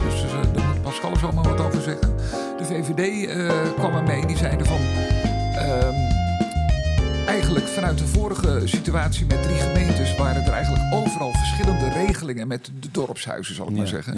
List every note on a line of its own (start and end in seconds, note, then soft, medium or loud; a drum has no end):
0.00 0.22 F#1 loud
0.00 0.12 C#4 loud
0.00 0.11 D#4 loud
0.00 0.74 D#4 medium
0.00 0.74 F#4 medium
0.00 0.75 G#4 medium
0.00 0.11 A#4 loud
0.00 0.75 C#5 medium
0.04 0.77 A#3 medium
0.15 closed hi-hat medium
0.28 0.41 F4 medium
0.28 0.41 G#4 medium
0.28 0.41 C5 medium
0.28 closed hi-hat medium
0.44 0.55 F#1 medium
0.44 kick medium
0.44 snare soft
0.44 closed hi-hat medium
0.57 0.80 F1 loud
0.57 0.70 F4 loud
0.57 0.70 G#4 loud
0.57 0.70 C5 loud
0.57 snare medium
0.73 closed hi-hat soft
0.86 1.10 C#4 loud
0.86 1.10 D#4 loud
0.86 1.10 A#4 loud
0.86 open hi-hat medium
1.02 closed hi-hat medium
1.15 1.28 C#4 medium
1.15 1.28 D#4 medium
1.15 1.28 A#4 medium
1.15 kick medium
1.15 closed hi-hat medium
1.31 1.42 F#1 medium
1.31 closed hi-hat medium
1.44 1.68 F#2 medium
1.44 2.01 A#3 loud
1.44 2.01 D#4 medium
1.44 2.01 F#4 medium
1.44 1.68 G#4 loud
1.44 2.01 G#4 medium
1.44 1.68 A#4 medium
1.44 1.68 C#5 loud
1.44 2.01 C#5 medium
1.44 kick medium
1.44 snare soft
1.44 closed hi-hat medium
1.61 snare soft
1.61 closed hi-hat soft
1.74 snare loud
1.89 closed hi-hat medium
2.02 2.26 G#1 medium
2.02 kick medium
2.02 closed hi-hat medium
2.18 closed hi-hat medium
2.32 3.08 A#3 medium
2.32 3.08 C#4 medium
2.32 3.08 F4 medium
2.32 3.08 G4 medium
2.32 3.08 C#5 loud
3.49 3.72 A#3 medium
3.49 3.72 E4 medium
3.49 3.73 G4 medium
3.49 3.73 G#4 medium
3.49 3.73 C5 loud
3.49 snare medium
3.64 snare medium
3.77 4.34 A#3 medium
3.77 3.85 D#4 medium
3.77 4.07 G4 medium
3.77 4.07 G#4 medium
3.77 4.08 C5 loud
3.77 high tom medium
3.85 4.37 E4 medium
3.93 high tom medium
4.07 mid tom medium
4.23 4.36 C5 medium
4.23 4.36 G5 medium
4.23 mid tom medium
4.36 4.52 A#4 medium
4.36 4.52 E5 medium
4.36 floor tom loud
4.52 4.81 G4 medium
4.52 4.80 C5 medium
4.52 floor tom medium
4.65 5.01 F1 loud
4.65 4.85 C4 medium
4.65 4.85 D#4 medium
4.65 4.85 F4 medium
4.65 4.85 G#4 medium
4.65 4.86 D#5 medium
4.65 5.26 D#5 loud
4.65 kick loud
4.65 crash loud
4.81 closed hi-hat medium
4.95 5.70 C4 medium
4.95 5.70 D#4 medium
4.95 5.70 F4 medium
4.95 5.70 G#4 medium
4.95 5.02 D#5 medium
4.95 closed hi-hat medium
5.03 5.74 F5 medium
5.11 5.21 G1 loud
5.11 kick medium
5.11 closed hi-hat soft
5.23 5.52 G#1 medium
5.23 5.53 F5 loud
5.23 snare loud
5.40 closed hi-hat soft
5.52 5.75 G1 loud
5.52 6.73 F5 loud
5.52 open hi-hat medium
5.68 closed hi-hat medium
5.81 kick loud
5.81 closed hi-hat medium
5.97 6.08 F1 medium
5.97 closed hi-hat soft
6.10 6.34 F2 loud
6.10 kick medium
6.10 closed hi-hat medium
6.27 snare soft
6.27 closed hi-hat medium
6.41 snare loud
6.55 6.69 D#2 loud
6.55 closed hi-hat soft
6.69 6.81 C#2 medium
6.69 6.98 D#5 medium
6.69 kick medium
6.69 closed hi-hat medium
6.85 6.95 D#2 medium
6.85 closed hi-hat medium
6.97 7.21 D2 loud
6.97 7.17 C4 medium
6.97 7.17 F#4 medium
6.97 7.17 G#4 medium
6.97 7.18 A4 medium
6.97 7.82 D5 medium
6.97 7.18 D5 medium
6.97 kick loud
6.97 closed hi-hat medium
7.14 closed hi-hat soft
7.26 8.02 C4 medium
7.26 8.02 F#4 medium
7.26 8.02 G#4 medium
7.26 8.03 A4 medium
7.26 8.03 D5 medium
7.26 closed hi-hat medium
7.43 7.54 D3 loud
7.43 kick medium
7.43 closed hi-hat medium
7.57 snare loud
7.72 closed hi-hat soft
7.85 8.21 D2 loud
7.85 open hi-hat medium
8.01 closed hi-hat medium
8.15 kick loud
8.15 closed hi-hat medium
8.31 closed hi-hat medium
8.43 8.66 F#2 medium
8.43 kick medium
8.43 snare soft
8.43 closed hi-hat medium
8.60 closed hi-hat soft
8.74 snare loud
8.88 8.99 D2 medium
8.88 closed hi-hat medium
9.01 9.14 F#1 medium
9.01 closed hi-hat medium
9.17 9.28 G#1 medium
9.17 closed hi-hat medium
9.30 9.66 C#2 loud
9.30 9.50 C#4 medium
9.30 9.50 F4 medium
9.30 9.51 G#4 medium
9.30 9.51 C5 medium
9.30 9.89 C#5 medium
9.30 9.51 F5 medium
9.30 kick loud
9.30 closed hi-hat medium
9.46 closed hi-hat medium
9.59 10.35 C#4 medium
9.59 10.35 F4 medium
9.59 10.36 G#4 medium
9.59 10.36 C5 medium
9.59 10.36 F5 medium
9.59 closed hi-hat medium
9.75 9.89 D#2 loud
9.75 kick medium
9.75 closed hi-hat medium
9.89 10.12 F2 loud
9.89 10.19 D#5 medium
9.89 snare loud
10.05 closed hi-hat medium
10.18 10.41 D#2 loud
10.18 11.06 F5 loud
10.18 open hi-hat medium
10.34 closed hi-hat medium
10.46 kick loud
10.46 closed hi-hat medium
10.63 10.73 C#2 loud
10.63 closed hi-hat medium
10.76 10.99 C#3 loud
10.76 kick medium
10.76 snare soft
10.76 closed hi-hat medium
10.92 snare soft
10.92 closed hi-hat medium
11.06 11.33 G#5 loud
11.06 snare loud
11.21 closed hi-hat soft
11.34 11.58 C#2 medium
11.34 12.13 G#5 medium
11.34 kick loud
11.34 closed hi-hat medium
11.51 closed hi-hat medium
11.63 11.87 A#1 medium
11.63 11.83 C#4 medium
11.63 11.83 F4 medium
11.63 11.83 G#4 medium
11.63 11.83 A#4 medium
11.63 11.84 F5 medium
11.63 kick loud
11.63 closed hi-hat medium
11.79 closed hi-hat soft
11.92 12.13 C#4 medium
11.92 12.13 F4 medium
11.92 12.13 G#4 medium
11.92 12.13 A#4 medium
11.92 12.13 F5 medium
11.92 closed hi-hat medium
12.08 12.13 A#2 medium
12.08 kick medium
12.08 closed hi-hat medium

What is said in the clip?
Dus eh, daar moet Pascal zomaar wat over zeggen. De VVD eh, kwam er mee, die zeiden van... ehm, eigenlijk vanuit de vorige situatie met drie gemeentes... waren er eigenlijk overal verschillende regelingen met de dorpshuizen, zal ik maar zeggen.